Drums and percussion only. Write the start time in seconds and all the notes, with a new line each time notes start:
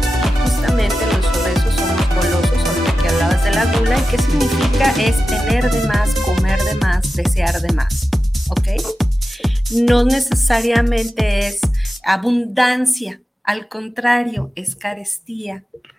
0.03 open hi-hat, ride, shaker
0.13 closed hi-hat, shaker
0.24 kick, clap, closed hi-hat, shaker
0.35 closed hi-hat
0.46 kick, open hi-hat, ride, shaker
0.57 closed hi-hat, shaker
0.68 kick, closed hi-hat, shaker
0.79 closed hi-hat
0.90 open hi-hat, ride, shaker
1.01 closed hi-hat, shaker
1.12 kick, clap, closed hi-hat, shaker
1.23 closed hi-hat
1.34 open hi-hat, ride, shaker
1.45 closed hi-hat, shaker
1.56 kick, closed hi-hat, shaker
1.67 closed hi-hat
1.78 open hi-hat, ride, shaker
1.89 closed hi-hat, shaker
2.00 kick, clap, closed hi-hat, shaker
2.11 closed hi-hat
2.22 open hi-hat, ride, shaker
2.33 closed hi-hat, shaker
2.43 kick, closed hi-hat, shaker
2.54 closed hi-hat
2.65 open hi-hat, ride, shaker
2.76 closed hi-hat, shaker
2.87 kick, clap, closed hi-hat, shaker
2.98 closed hi-hat
3.09 open hi-hat, ride, shaker
3.20 closed hi-hat, shaker
3.31 kick, closed hi-hat, shaker
3.42 closed hi-hat, shaker
3.53 open hi-hat, ride, shaker
3.63 closed hi-hat, shaker
3.75 kick, clap, closed hi-hat, shaker
3.86 closed hi-hat, shaker
3.97 kick, clap, open hi-hat, ride, shaker
4.08 closed hi-hat, shaker
4.19 kick, snare, closed hi-hat, shaker
4.30 snare, closed hi-hat, shaker
4.41 open hi-hat, ride, shaker
4.51 snare, closed hi-hat, shaker
4.62 kick, snare, clap, closed hi-hat, shaker
4.73 snare, closed hi-hat, shaker
4.84 snare, open hi-hat, ride, shaker
4.95 snare, closed hi-hat, shaker
5.06 kick, closed hi-hat, shaker
5.17 closed hi-hat, shaker
5.28 open hi-hat, shaker
5.39 closed hi-hat, shaker
5.50 kick, closed hi-hat, shaker
5.61 closed hi-hat, shaker
5.72 open hi-hat, shaker
5.83 closed hi-hat, shaker
5.94 kick, closed hi-hat, shaker
6.05 closed hi-hat, shaker
6.16 open hi-hat, shaker
6.27 closed hi-hat, shaker
6.38 kick, closed hi-hat, shaker
6.48 closed hi-hat, shaker
6.60 open hi-hat, shaker
6.71 closed hi-hat, shaker
6.81 kick, closed hi-hat, shaker
6.92 closed hi-hat, shaker
7.03 open hi-hat, shaker
7.14 closed hi-hat, shaker
7.25 kick, closed hi-hat, shaker
7.36 closed hi-hat, shaker
7.47 open hi-hat, shaker
7.58 closed hi-hat, shaker
7.69 kick, closed hi-hat, shaker
7.80 closed hi-hat, shaker
7.90 open hi-hat, shaker
8.02 closed hi-hat, shaker
8.13 kick, closed hi-hat, shaker
8.24 closed hi-hat, shaker
8.35 open hi-hat, shaker
8.46 closed hi-hat, shaker
8.56 kick, closed hi-hat, shaker
8.68 closed hi-hat, shaker
8.78 open hi-hat, shaker
8.89 closed hi-hat, shaker
9.00 kick, closed hi-hat, shaker
9.11 closed hi-hat, shaker
9.22 open hi-hat, shaker
9.33 closed hi-hat, shaker
9.44 kick, closed hi-hat, shaker
9.55 closed hi-hat, shaker
9.66 open hi-hat, shaker
9.77 closed hi-hat, shaker
9.88 kick, closed hi-hat, shaker
9.98 closed hi-hat, shaker
10.10 open hi-hat, shaker
10.21 closed hi-hat, shaker
10.32 kick, closed hi-hat
10.43 closed hi-hat
10.54 open hi-hat
10.65 closed hi-hat
10.76 kick, closed hi-hat
10.87 closed hi-hat
10.98 open hi-hat
11.08 closed hi-hat
11.19 kick, closed hi-hat
11.30 closed hi-hat
11.41 open hi-hat
11.52 closed hi-hat
11.63 kick, closed hi-hat
11.74 closed hi-hat
11.85 open hi-hat
11.96 closed hi-hat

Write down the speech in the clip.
y justamente los obesos somos golosos, ahorita que hablabas de la gula, y qué significa es tener de más, comer de más, desear de más, ¿ok? No necesariamente es abundancia, al contrario, es carestía.